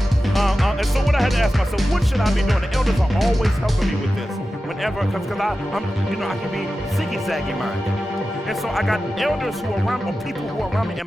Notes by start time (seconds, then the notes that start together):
Already playing: F4 A#4 D5
0.00 G3, closed hi-hat, tambourine
0.11 G2, kick, closed hi-hat, tambourine
0.24 G2, cross-stick, snare
0.35 G1 G3, snare, open hi-hat, tambourine
0.48 G3, closed hi-hat, tambourine
0.59 G2, kick, cross-stick, clap, closed hi-hat, tambourine
0.72 D3
0.83 G1 D3, open hi-hat, tambourine
0.96 D3, cross-stick, closed hi-hat, tambourine
1.07 G1, kick, closed hi-hat, tambourine
1.20 G2, snare
1.31 G1 F3, cross-stick, open hi-hat, tambourine
1.37 closed hi-hat
1.43 G2, closed hi-hat, tambourine
1.54 G3, kick, clap, closed hi-hat, tambourine
1.67 G1, cross-stick
1.78 G1 D3, snare, open hi-hat, tambourine
1.91 G3, closed hi-hat, tambourine
2.02 G2, kick, cross-stick, closed hi-hat, tambourine
2.15 G2, snare
2.26 G1 G3, snare, open hi-hat, tambourine
2.39 G3, cross-stick, closed hi-hat, tambourine
2.50 G2, kick, clap, closed hi-hat, tambourine
2.62 D3
2.73 G1 D3, cross-stick, open hi-hat, tambourine
2.86 D3, snare, closed hi-hat, tambourine
2.97 G1, kick, closed hi-hat, high tom, tambourine
3.10 G2, cross-stick, snare
3.21 G1 F3, snare, open hi-hat, tambourine
3.27 closed hi-hat
3.34 G2, closed hi-hat, mid tom, tambourine
3.45 G3, kick, cross-stick, clap, closed hi-hat, mid tom, tambourine
3.58 G1, mid tom
3.69 F1 D3, mid tom, open hi-hat, tambourine
3.81 G3, cross-stick, snare, closed hi-hat, tambourine
3.92 G2 G3 G5, cross-stick
4.05 G2, tambourine
4.13 G3 F4, open hi-hat
4.25 A#4
4.29 G3, cross-stick, tambourine
4.40 G2, tambourine
4.53 D3, tambourine
4.64 D3, cross-stick, open hi-hat
4.77 D3, tambourine
4.88 G1, tambourine
4.92 D5
5.01 G2, cross-stick, tambourine
5.12 F3, open hi-hat
5.24 G2, tambourine
5.35 G3, cross-stick, tambourine
5.48 G1, tambourine
5.59 D3, open hi-hat
5.72 G3, cross-stick, tambourine
5.83 G2, tambourine
5.96 G2
6.07 G3, cross-stick, open hi-hat
6.20 G3, tambourine
6.31 G2, tambourine
6.43 D3, cross-stick, tambourine
6.54 D3, open hi-hat
6.67 D3, tambourine
6.78 G1, cross-stick, tambourine
6.91 G2, tambourine
7.02 F3, open hi-hat
7.15 G2, cross-stick, tambourine
7.26 G3, tambourine
7.39 G1, tambourine
7.50 D3, cross-stick, open hi-hat
7.62 G3, tambourine
7.73 G2, tambourine
7.86 G2, cross-stick, tambourine
7.97 G3, open hi-hat
8.10 G3, tambourine
8.21 G2, cross-stick, tambourine
8.34 D3, tambourine
8.45 D3, open hi-hat
8.58 D3, cross-stick, tambourine
8.69 G1, tambourine
8.81 G2, tambourine
8.92 F3, cross-stick, open hi-hat
9.05 G2, tambourine
9.16 G3, tambourine
9.29 G1, cross-stick, tambourine
9.40 D3, open hi-hat
9.53 G3, tambourine
9.64 G2, cross-stick, tambourine
9.77 G2, tambourine
9.88 G3, open hi-hat
10.01 G3, cross-stick, tambourine
10.12 G2, tambourine
10.24 D3, tambourine
10.35 D3, cross-stick, open hi-hat
10.48 D3, tambourine
10.59 G1, tambourine
10.72 G2, cross-stick, tambourine
10.83 F3, open hi-hat
10.96 G2, tambourine